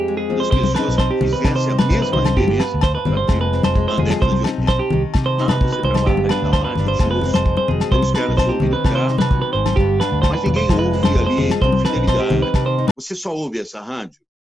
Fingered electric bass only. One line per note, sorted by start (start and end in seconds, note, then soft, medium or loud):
0.53 0.74 C2 medium
0.88 1.09 B1 medium
1.21 1.32 C2 medium
1.45 1.76 C3 medium
1.81 2.01 C3 medium
2.15 2.36 C2 medium
2.37 2.58 G1 loud
2.74 2.94 D2 medium
3.08 3.28 G1 medium
3.29 3.61 F1 medium
3.64 3.85 F1 medium
4.01 4.11 F1 medium
4.22 4.43 C2 medium
4.58 4.79 B1 medium
4.93 5.03 C2 medium
5.15 5.47 C3 medium
5.50 5.71 C3 medium
5.84 6.05 C2 medium
6.07 6.29 G1 loud
6.42 6.63 D2 medium
6.77 6.98 G1 medium
6.99 7.31 F1 loud
7.35 7.56 F1 medium
7.69 7.80 F1 medium
7.91 8.13 C2 medium
8.28 8.49 B1 medium
8.62 8.73 C2 medium
8.84 9.16 C3 medium
9.20 9.41 C3 medium
9.54 9.76 G#1 medium
9.77 9.99 G1 loud
10.12 10.33 D2 medium
10.47 10.68 E1 medium
10.69 11.01 F1 loud
11.04 11.25 F1 medium
11.39 11.50 F1 medium
11.61 11.83 C2 loud
11.96 12.17 B1 medium
12.31 12.42 C2 medium
12.54 12.85 C3 medium